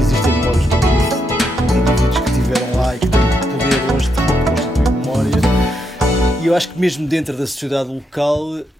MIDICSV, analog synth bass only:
0, 0, Header, 1, 2, 480
1, 0, Start_track
1, 0, Tempo, 576923
1, 682, Time_signature, 4, 2, 24, 8
1, 7061, End_track
2, 0, Start_track
2, 0, Title_t, "Analog synth bass"
2, 0, Program_c, 0, 38
2, 0, Note_on_c, 0, 28, 105
2, 91, Note_off_c, 0, 28, 0
2, 359, Note_on_c, 0, 28, 87
2, 425, Note_off_c, 0, 28, 0
2, 449, Note_on_c, 0, 30, 97
2, 562, Note_off_c, 0, 30, 0
2, 597, Note_on_c, 0, 28, 97
2, 663, Note_off_c, 0, 28, 0
2, 684, Note_on_c, 0, 30, 102
2, 866, Note_off_c, 0, 30, 0
2, 1078, Note_on_c, 0, 28, 50
2, 1112, Note_off_c, 0, 28, 0
2, 1166, Note_on_c, 0, 28, 51
2, 1225, Note_off_c, 0, 28, 0
2, 1315, Note_on_c, 0, 28, 98
2, 1382, Note_off_c, 0, 28, 0
2, 1406, Note_on_c, 0, 35, 108
2, 1771, Note_off_c, 0, 35, 0
2, 1884, Note_on_c, 0, 35, 95
2, 2066, Note_off_c, 0, 35, 0
2, 2276, Note_on_c, 0, 47, 97
2, 2343, Note_off_c, 0, 47, 0
2, 2518, Note_on_c, 0, 32, 94
2, 2584, Note_off_c, 0, 32, 0
2, 2607, Note_on_c, 0, 33, 103
2, 2788, Note_off_c, 0, 33, 0
2, 3000, Note_on_c, 0, 33, 52
2, 3033, Note_off_c, 0, 33, 0
2, 3086, Note_on_c, 0, 33, 49
2, 3145, Note_off_c, 0, 33, 0
2, 3237, Note_on_c, 0, 33, 89
2, 3304, Note_off_c, 0, 33, 0
2, 3477, Note_on_c, 0, 33, 81
2, 3543, Note_off_c, 0, 33, 0
2, 3564, Note_on_c, 0, 28, 111
2, 3679, Note_off_c, 0, 28, 0
2, 3716, Note_on_c, 0, 40, 98
2, 3783, Note_off_c, 0, 40, 0
2, 3957, Note_on_c, 0, 38, 101
2, 4024, Note_off_c, 0, 38, 0
2, 4284, Note_on_c, 0, 38, 92
2, 4398, Note_off_c, 0, 38, 0
2, 4432, Note_on_c, 0, 33, 89
2, 4500, Note_off_c, 0, 33, 0
2, 4522, Note_on_c, 0, 35, 99
2, 4679, Note_off_c, 0, 35, 0
2, 5003, Note_on_c, 0, 35, 104
2, 5226, Note_off_c, 0, 35, 0
2, 7061, End_track
0, 0, End_of_file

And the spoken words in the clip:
existem memórias, como eu disse, de indivíduos que tiveram lá e que têm poder hoje de constituir memória. E eu acho que mesmo dentro da sociedade local,